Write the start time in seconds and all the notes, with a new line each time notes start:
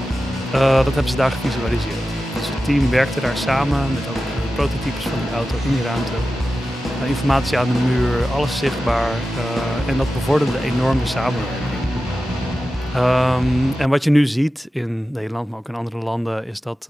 0.00 closed hi-hat
0.09 F#2 B2 F#3 B3 D4 F#4, kick, closed hi-hat
0.22 closed hi-hat
0.31 B3 D4 F#4, closed hi-hat
0.45 snare
0.54 B1 F#3 B3 D4 F#4, snare, closed hi-hat
0.67 closed hi-hat
0.78 B1, kick, closed hi-hat
1.00 B2, kick, closed hi-hat
1.21 B1 B3 D4 F#4, closed hi-hat
1.34 closed hi-hat
1.43 B1 B2 F#3 B3 D4 F#4, snare, closed hi-hat
1.57 snare
1.66 A1 A2 E3 A3 C#4 E4, kick, closed hi-hat
1.79 closed hi-hat
1.88 A1 A2 E3 A3 C#4 E4, closed hi-hat
2.02 closed hi-hat
2.11 A3 C#4 E4, closed hi-hat
2.24 closed hi-hat
2.33 A1 E3 A3 C#4 E4, snare, closed hi-hat
2.47 closed hi-hat
2.58 A1, kick, closed hi-hat
2.81 A1, kick, closed hi-hat
2.92 closed hi-hat
3.02 A3 C#4 E4, closed hi-hat
3.14 closed hi-hat
3.24 A1 A2 E3 A3 C#4 E4, snare, closed hi-hat
3.37 snare, closed hi-hat
3.47 A1 A3 C#4 E4, closed hi-hat
3.60 closed hi-hat
3.69 E2 A2 E3 A3 C#4 E4, kick, closed hi-hat
3.82 closed hi-hat
3.92 A3 C#4 E4, closed hi-hat
4.05 snare
4.14 A1 E3 A3 C#4 E4, snare, closed hi-hat
4.27 closed hi-hat
4.38 A1, kick, closed hi-hat
4.60 A2, kick, closed hi-hat
4.82 A1 A3 C#4 E4, closed hi-hat
4.94 closed hi-hat
5.03 A1 A2 E3 A3 C#4 E4, snare, closed hi-hat
5.17 snare
5.27 A1 A3 C#4 E4, closed hi-hat
5.40 closed hi-hat
5.48 B1 B2 F#3 B3 D4 F#4, kick, crash
5.62 closed hi-hat
5.71 B3 D4 F#4, closed hi-hat
5.85 snare, closed hi-hat
5.95 B1 F#3 B3 D4 F#4, snare, closed hi-hat
6.08 closed hi-hat
6.18 B1, kick, closed hi-hat
6.40 B1, kick, closed hi-hat
6.52 closed hi-hat
6.61 B3 D4 F#4, closed hi-hat
6.74 closed hi-hat
6.85 B1 B2 F#3 B3 D4 F#4, snare, closed hi-hat
6.97 closed hi-hat
7.08 B1 B3 D4 F#4, closed hi-hat
7.19 closed hi-hat
7.30 F#2 B2 F#3 B3 D4 F#4, kick, closed hi-hat
7.42 closed hi-hat
7.52 B3 D4 F#4, closed hi-hat
7.64 snare
7.74 B1 F#3 B3 D4, snare, closed hi-hat
7.78 F#4
7.87 closed hi-hat
7.98 B1, kick, closed hi-hat
8.20 B2, kick, closed hi-hat
8.42 B1 B3 D4 F#4, closed hi-hat
8.55 closed hi-hat
8.65 B1 B2 F#3 B3 D4 F#4, snare, closed hi-hat
8.78 snare
8.88 A1 A2 E3 A3 C#4 E4, kick, crash
9.10 A1 A2 E3 A3 C#4 E4
9.23 closed hi-hat
9.33 A3 C#4 E4, closed hi-hat
9.45 closed hi-hat
9.56 A1 E3 A3 C#4 E4, snare, closed hi-hat
9.68 closed hi-hat
9.79 A1, kick, closed hi-hat
10.01 A1, kick, closed hi-hat
10.13 closed hi-hat
10.24 A3 C#4 E4, closed hi-hat
10.36 closed hi-hat
10.47 A1 A2 E3 A3 C#4 E4, snare, closed hi-hat
10.59 snare, closed hi-hat
10.68 A1 A3 C#4 E4, closed hi-hat
10.82 closed hi-hat
10.91 B1 B2 F#3 B3 D4 F#4, kick, snare
11.05 snare
11.16 B3 D4 F#4
11.28 snare
11.38 B1 F#3 B3 D4 F#4, high tom
11.61 B1, high tom
11.73 mid tom
11.84 B2, kick
11.95 mid tom
12.06 B1 B3 D4 F#4, mid tom
12.28 B1 B2 F#3 B3 D4 F#4, mid tom
12.41 floor tom
12.51 B1 B3 D4 F#4, floor tom
12.63 floor tom
12.73 B1 B2 F#3 B3, kick, floor tom, crash
12.97 B1
13.08 floor tom, mid tom
13.20 F#2
13.31 floor tom
13.42 E1 E2 B2 E3, kick, floor tom
13.65 D2, floor tom